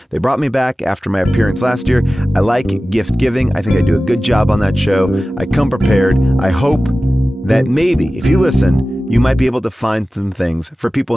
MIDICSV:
0, 0, Header, 1, 4, 480
1, 0, Start_track
1, 0, Key_signature, -2, "minor"
1, 0, Tempo, 607903
1, 996, Time_signature, 4, 2, 24, 8
1, 7476, End_track
2, 0, Start_track
2, 0, Title_t, "Tine electric piano"
2, 0, Program_c, 0, 4
2, 981, Note_on_c, 0, 55, 48
2, 988, Note_on_c, 0, 60, 46
2, 998, Note_on_c, 0, 65, 46
2, 1008, Note_on_c, 0, 70, 54
2, 2877, Note_off_c, 0, 55, 0
2, 2880, Note_off_c, 0, 60, 0
2, 2885, Note_off_c, 0, 65, 0
2, 2890, Note_off_c, 0, 70, 0
2, 2902, Note_on_c, 0, 55, 55
2, 2911, Note_on_c, 0, 60, 49
2, 2920, Note_on_c, 0, 65, 50
2, 2928, Note_on_c, 0, 72, 62
2, 3849, Note_off_c, 0, 55, 0
2, 3853, Note_off_c, 0, 60, 0
2, 3858, Note_off_c, 0, 65, 0
2, 3863, Note_off_c, 0, 72, 0
2, 3874, Note_on_c, 0, 55, 42
2, 3877, Note_on_c, 0, 60, 39
2, 3882, Note_on_c, 0, 65, 40
2, 3882, Note_on_c, 0, 70, 47
2, 4573, Note_off_c, 0, 55, 0
2, 4581, Note_off_c, 0, 60, 0
2, 4583, Note_on_c, 0, 55, 57
2, 4589, Note_off_c, 0, 65, 0
2, 4591, Note_on_c, 0, 60, 55
2, 4598, Note_on_c, 0, 65, 55
2, 4599, Note_off_c, 0, 70, 0
2, 4609, Note_on_c, 0, 70, 64
2, 6476, Note_off_c, 0, 55, 0
2, 6480, Note_off_c, 0, 60, 0
2, 6484, Note_off_c, 0, 65, 0
2, 6489, Note_off_c, 0, 70, 0
2, 6493, Note_on_c, 0, 55, 59
2, 6505, Note_on_c, 0, 60, 56
2, 6511, Note_on_c, 0, 65, 51
2, 6519, Note_on_c, 0, 67, 66
2, 7476, Note_off_c, 0, 55, 0
2, 7476, Note_off_c, 0, 60, 0
2, 7476, Note_off_c, 0, 65, 0
2, 7476, Note_off_c, 0, 67, 0
2, 7476, End_track
3, 0, Start_track
3, 0, Title_t, "Fretless electric bass"
3, 0, Program_c, 1, 35
3, 991, Note_on_c, 1, 31, 80
3, 1181, Note_off_c, 1, 31, 0
3, 1474, Note_on_c, 1, 29, 77
3, 1663, Note_off_c, 1, 29, 0
3, 1716, Note_on_c, 1, 31, 65
3, 1905, Note_off_c, 1, 31, 0
3, 2091, Note_on_c, 1, 43, 66
3, 2174, Note_off_c, 1, 43, 0
3, 2440, Note_on_c, 1, 34, 68
3, 2543, Note_off_c, 1, 34, 0
3, 2687, Note_on_c, 1, 31, 64
3, 2787, Note_off_c, 1, 31, 0
3, 2925, Note_on_c, 1, 31, 84
3, 3109, Note_off_c, 1, 31, 0
3, 3404, Note_on_c, 1, 29, 78
3, 3589, Note_off_c, 1, 29, 0
3, 3634, Note_on_c, 1, 31, 60
3, 3823, Note_off_c, 1, 31, 0
3, 4008, Note_on_c, 1, 43, 60
3, 4092, Note_off_c, 1, 43, 0
3, 4350, Note_on_c, 1, 34, 74
3, 4456, Note_off_c, 1, 34, 0
3, 4585, Note_on_c, 1, 36, 70
3, 4693, Note_off_c, 1, 36, 0
3, 4824, Note_on_c, 1, 36, 87
3, 5016, Note_off_c, 1, 36, 0
3, 5307, Note_on_c, 1, 34, 84
3, 5498, Note_off_c, 1, 34, 0
3, 5545, Note_on_c, 1, 36, 69
3, 5737, Note_off_c, 1, 36, 0
3, 5926, Note_on_c, 1, 48, 64
3, 6010, Note_off_c, 1, 48, 0
3, 6271, Note_on_c, 1, 39, 75
3, 6376, Note_off_c, 1, 39, 0
3, 6507, Note_on_c, 1, 36, 68
3, 6614, Note_off_c, 1, 36, 0
3, 6743, Note_on_c, 1, 36, 90
3, 6935, Note_off_c, 1, 36, 0
3, 7229, Note_on_c, 1, 34, 81
3, 7419, Note_off_c, 1, 34, 0
3, 7476, End_track
4, 0, Start_track
4, 0, Title_t, "Muted fretless electric bass strokes"
4, 2333, Note_on_c, 9, 29, 29
4, 2412, Note_off_c, 9, 29, 0
4, 2576, Note_on_c, 9, 29, 26
4, 2655, Note_off_c, 9, 29, 0
4, 4252, Note_on_c, 9, 29, 27
4, 4331, Note_off_c, 9, 29, 0
4, 4484, Note_on_c, 9, 29, 30
4, 4563, Note_off_c, 9, 29, 0
4, 6164, Note_on_c, 9, 29, 29
4, 6243, Note_off_c, 9, 29, 0
4, 6405, Note_on_c, 9, 29, 29
4, 6484, Note_off_c, 9, 29, 0
4, 7476, End_track
0, 0, End_of_file